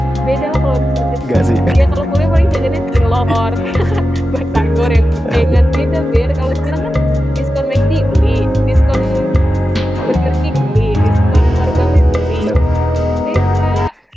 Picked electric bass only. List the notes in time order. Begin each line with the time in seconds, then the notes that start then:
Already playing: C2
0.54 C#2
1.34 F#1
2.15 F#1
2.95 F#1
3.75 F1
4.55 D#2
5.35 D#2
6.15 D#2
6.95 C#2
7.75 G1
8.15 G#1
8.55 G#1
9.34 F#1
10.15 D#2
10.55 muted picked electric bass stroke
10.76 G#1
10.95 G#2
11.35 E1
11.75 E1
12.55 E1
13.36 F#1